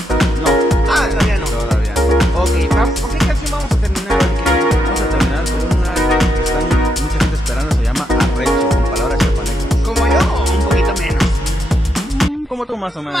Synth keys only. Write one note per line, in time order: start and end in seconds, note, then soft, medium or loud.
0.09 0.43 B3 medium
0.09 0.43 D#4 medium
0.09 0.43 F#4 medium
0.09 0.44 A#4 medium
0.45 0.68 C#4 loud
0.45 0.68 F4 medium
0.45 0.68 G#4 medium
0.45 0.69 A#4 loud
0.70 1.93 C#4 medium
0.70 1.93 F4 medium
0.70 1.94 G#4 medium
0.70 1.94 A#4 medium
1.96 2.07 C#4 medium
1.96 2.07 F4 medium
1.96 2.08 G#4 medium
1.96 2.08 A#4 medium
2.09 2.68 C#4 medium
2.09 2.68 F4 medium
2.09 2.69 G#4 medium
2.09 2.69 A#4 medium
2.71 2.88 C#4 loud
2.71 2.88 F4 medium
2.71 2.88 G#4 medium
2.71 2.89 A#4 loud
4.10 4.43 C#4 medium
4.10 4.43 F4 medium
4.10 4.44 G#4 medium
4.10 4.44 A#4 medium
4.46 4.68 C#4 loud
4.46 4.68 F4 medium
4.46 4.69 G#4 medium
4.46 4.69 A#4 loud
4.70 5.93 B3 medium
4.70 5.93 D#4 medium
4.70 5.94 F#4 medium
4.70 5.94 A#4 medium
5.95 6.07 B3 medium
5.95 6.07 D#4 medium
5.95 6.08 F#4 medium
5.95 6.08 A#4 medium
6.09 6.68 B3 medium
6.09 6.68 D#4 medium
6.09 6.69 F#4 medium
6.09 6.69 A#4 medium
6.70 6.88 B3 loud
6.70 6.88 D#4 medium
6.70 6.88 F#4 medium
6.70 6.89 A#4 loud
8.09 8.43 B3 medium
8.09 8.43 D#4 medium
8.09 8.43 F#4 medium
8.09 8.44 A#4 medium
8.45 8.68 C#4 loud
8.45 8.68 F4 medium
8.45 8.68 G#4 medium
8.45 8.69 A#4 loud
8.70 9.93 C#4 medium
8.70 9.93 F4 medium
8.70 9.94 G#4 medium
8.70 9.94 A#4 medium
9.95 10.07 C#4 medium
9.95 10.07 F4 medium
9.95 10.07 G#4 medium
9.95 10.08 A#4 medium
10.09 10.68 C#4 medium
10.09 10.68 F4 medium
10.09 10.69 G#4 medium
10.09 10.69 A#4 medium
10.71 10.88 C#4 loud
10.71 10.88 F4 medium
10.71 10.88 G#4 medium
10.71 10.89 A#4 loud